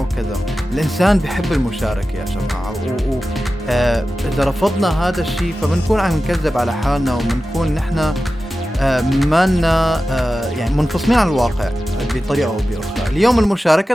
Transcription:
Already playing: F1 G#3 D#4 F4 C5 F5 C6
0.11 F2, kick, closed hi-hat, shaker
0.24 F2, closed hi-hat
0.35 F1 F2, open hi-hat, shaker
0.48 C3, snare, closed hi-hat, shaker
0.58 F3, kick, clap, closed hi-hat, shaker
0.72 D#1 G#3, closed hi-hat, shaker
0.83 F2, snare, open hi-hat, shaker
0.96 A#2, closed hi-hat, shaker
1.07 F1 F2, kick, snare, closed hi-hat, shaker
1.20 F2, closed hi-hat, shaker
1.30 D#2, clap, open hi-hat, shaker
1.44 F1 C3, snare, closed hi-hat, shaker
1.54 F3, kick, clap, closed hi-hat, shaker
1.68 G#3, closed hi-hat
1.79 F1 F2, open hi-hat, shaker
1.92 D#2, kick, closed hi-hat, shaker
2.03 F2 G#4, kick, closed hi-hat, shaker
2.16 F2, closed hi-hat
2.27 F1 F2, open hi-hat, shaker
2.40 C3, closed hi-hat, shaker
2.50 F3, kick, clap, closed hi-hat, shaker
2.64 D#1 G#3, closed hi-hat, shaker
2.75 F2, open hi-hat, shaker
2.88 A#2, closed hi-hat, shaker
2.99 F1 F2, kick, snare, closed hi-hat, shaker
3.12 F2, closed hi-hat, shaker
3.22 D#2, clap, open hi-hat, shaker
3.36 F1 C3, snare, closed hi-hat, shaker
3.46 F3, kick, clap, closed hi-hat, shaker
3.60 G#3, closed hi-hat
3.71 F1 F2, open hi-hat, shaker
3.84 D#2, kick, closed hi-hat, shaker
3.95 F2, kick, closed hi-hat, shaker
4.08 F2, closed hi-hat, shaker
4.19 F1 F2, snare, open hi-hat, shaker
4.32 C3, snare, closed hi-hat, shaker
4.42 F3, kick, clap, closed hi-hat, shaker
4.56 D#1 G#3, snare, closed hi-hat, shaker
4.67 F2, snare, open hi-hat, shaker
4.80 A#2, closed hi-hat, shaker
4.91 F1 F2, kick, snare, closed hi-hat, reverse cymbal, shaker
5.04 F2, closed hi-hat, shaker
5.14 D#2, clap, open hi-hat, shaker
5.28 F1 C3, snare, closed hi-hat, shaker
5.38 F3, kick, clap, closed hi-hat, shaker
5.52 G#3, closed hi-hat, shaker
5.63 F2, open hi-hat, shaker
5.76 D#2, kick, closed hi-hat, shaker
5.87 F2 F4, kick, closed hi-hat, crash, shaker
6.00 F2, closed hi-hat
6.11 F1 F2, open hi-hat, ride, shaker
6.24 C3, closed hi-hat, shaker
6.34 F3, kick, clap, closed hi-hat, shaker
6.48 D#1 G#3, closed hi-hat, shaker
6.59 F2, open hi-hat, ride, shaker
6.69 A#2 G#5, closed hi-hat, shaker
6.83 F1 F2, kick, snare, closed hi-hat, shaker
6.96 F2, closed hi-hat, shaker
7.06 D#2, clap, open hi-hat, ride, shaker
7.20 F1 C3, snare, closed hi-hat, shaker
7.30 F3, kick, clap, closed hi-hat, shaker
7.44 G#3, closed hi-hat
7.55 F1 F2, open hi-hat, ride, shaker
7.68 D#2, kick, closed hi-hat, shaker
7.79 F2, kick, closed hi-hat, shaker
7.92 F2, closed hi-hat
8.03 F1 F2, open hi-hat, ride, shaker
8.16 C3, snare, closed hi-hat, shaker
8.26 F3, kick, clap, closed hi-hat, shaker
8.40 D#1 G#3, closed hi-hat, shaker
8.51 F2, snare, open hi-hat, ride, shaker
8.64 A#2, closed hi-hat, shaker
8.75 F1 F2, kick, snare, closed hi-hat, shaker
8.88 F2, closed hi-hat, shaker
8.98 D#2, clap, open hi-hat, ride, shaker
9.12 F1 C3, snare, closed hi-hat, shaker
9.22 F3, kick, clap, closed hi-hat, shaker
9.36 G#3, closed hi-hat
9.47 F1 F2, open hi-hat, ride, shaker
9.60 D#2, kick, closed hi-hat, shaker
9.71 F2 G#4, kick, closed hi-hat, shaker
9.84 F2, closed hi-hat
9.95 F1 F2, open hi-hat, ride, shaker
10.08 C3, closed hi-hat, shaker
10.18 F3, kick, clap, closed hi-hat, shaker
10.32 D#1 G#3, closed hi-hat, shaker
10.43 F2, open hi-hat, ride, shaker
10.56 A#2, closed hi-hat, shaker
10.67 F1 F2, kick, snare, closed hi-hat, shaker
10.80 F2, closed hi-hat, shaker
10.90 D#2, clap, open hi-hat, ride, shaker
11.04 F1 C3, snare, closed hi-hat, shaker
11.14 F3, kick, clap, closed hi-hat, shaker
11.28 G#3, closed hi-hat
11.39 F1 F2, open hi-hat, ride, shaker
11.52 D#2, kick, closed hi-hat, shaker
11.63 F2, kick, closed hi-hat, shaker
11.76 F2, closed hi-hat
11.87 F1 F2, open hi-hat, ride, shaker
12.00 C3, snare, closed hi-hat, shaker
12.10 F3, kick, clap, closed hi-hat, shaker
12.24 D#1 G#3, closed hi-hat, shaker
12.35 F2, snare, open hi-hat, ride, shaker
12.48 A#2, closed hi-hat, shaker
12.59 F1 F2, kick, snare, closed hi-hat, shaker
12.72 F2, closed hi-hat, shaker
12.82 F2, clap, open hi-hat, ride, shaker
12.96 F1 F2, snare, closed hi-hat, shaker
13.06 D#3, kick, clap, closed hi-hat, shaker
13.20 C3, closed hi-hat
13.31 C2 F2, open hi-hat, ride, shaker

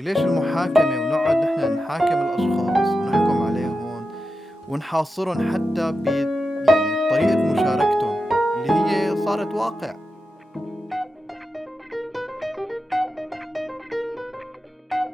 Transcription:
0.15 C#3 E3 B3 C#4 C#5
0.76 D#4 D#5
1.26 E4 E5
1.63 C#4 C#5
2.00 F4 F5
2.37 G2 F3 B3
2.68 F#5
2.75 G4 G5
3.13 F#2 E3 A#3 G#4 G#5
5.34 G2 E3 A#3
6.07 C#4 C#5
6.68 D#4 D#5
7.20 G#2 F#3 B3 E4 E5
7.57 F#4 F#5
7.80 G#4 G#5
8.31 A#4 A#5
8.69 E3 G#3 D#4 G#4 G#5
10.55 E3 G#3 D#4

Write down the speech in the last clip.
ليش المحاكمة؟ ونقعد نحن نحاكم الأشخاص ونحكم عليهم ونحاصرهم حتى ب يعني طريقة مشاركتهم اللي هي صارت واقع.